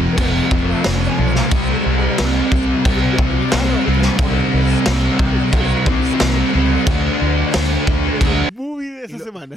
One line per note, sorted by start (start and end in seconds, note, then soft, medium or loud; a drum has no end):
0.00 0.16 F2 medium
0.00 0.17 C3 medium
0.00 0.19 F3 medium
0.17 0.39 F1 medium
0.17 0.85 F2 loud
0.17 0.53 C3 medium
0.17 0.50 F3 loud
0.17 kick loud
0.17 crash medium
0.51 0.72 F1 medium
0.51 1.19 C3 medium
0.51 1.16 F3 medium
0.51 kick loud
0.84 1.07 F1 medium
0.84 snare medium
0.84 crash medium
1.17 1.40 B1 medium
1.17 1.49 C3 medium
1.17 1.49 F3 medium
1.35 snare soft
1.51 1.73 C2 medium
1.51 2.18 C3 loud
1.51 2.19 G3 loud
1.51 2.21 C4 loud
1.51 kick loud
1.51 crash medium
1.86 2.06 C2 medium
2.18 2.40 C2 medium
2.18 2.84 C3 medium
2.18 2.85 G3 medium
2.18 2.86 C4 medium
2.18 snare loud
2.18 crash medium
2.52 2.73 C2 medium
2.52 kick medium
2.85 3.06 C2 medium
2.85 3.52 C3 medium
2.85 3.20 G3 loud
2.85 3.17 C4 loud
2.85 kick loud
2.85 crash medium
3.18 3.40 C2 medium
3.18 3.87 G3 medium
3.18 3.84 C4 medium
3.18 kick loud
3.52 3.74 C2 loud
3.52 snare loud
3.52 crash medium
3.85 4.07 C2 medium
3.85 4.19 G3 medium
3.85 4.20 C4 medium
4.02 snare soft
4.18 4.40 C2 loud
4.18 4.84 C3 loud
4.18 4.85 G3 loud
4.18 4.87 C4 loud
4.18 kick loud
4.18 crash medium
4.53 4.74 C2 medium
4.85 5.07 C2 medium
4.85 5.51 C3 medium
4.85 5.52 G3 medium
4.85 5.54 C4 medium
4.85 snare loud
4.85 crash medium
5.19 5.40 C2 loud
5.19 kick medium
5.52 5.74 C2 medium
5.52 6.19 C3 loud
5.52 5.87 G3 loud
5.52 5.84 C4 loud
5.52 kick loud
5.52 crash medium
5.86 6.07 C2 medium
5.86 6.55 G3 medium
5.86 6.52 C4 medium
5.86 kick medium
6.20 6.41 C2 medium
6.20 snare loud
6.20 crash medium
6.53 6.75 C#2 medium
6.53 6.86 G3 medium
6.53 6.85 C4 medium
6.87 7.08 D2 medium
6.87 7.52 D3 loud
6.87 7.54 A3 loud
6.87 7.55 D4 loud
6.87 kick loud
6.87 crash medium
7.21 7.42 D2 medium
7.53 7.75 D2 medium
7.53 8.19 D3 medium
7.53 8.20 A3 medium
7.53 8.22 D4 medium
7.53 snare loud
7.53 crash medium
7.87 8.08 D2 medium
7.87 kick loud
8.20 8.42 D2 loud
8.20 8.49 D3 loud
8.20 8.49 A3 loud
8.20 8.49 D4 loud
8.20 kick medium
8.20 crash medium